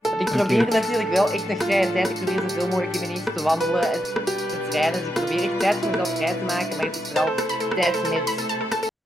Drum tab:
TB |x-xxx-xxx-xxx-xx|x-xxx-xxx-xxx-xx|x-xxx-xxx-xxx-xx|x-xxx-xxx-xxx-xx|
SD |--r--r--------r-|--r--r-------r--|--r--r--------r-|--r--r-------r--|

TB |x-xxx-xxx-xxx-xx|
SD |--r--r--------r-|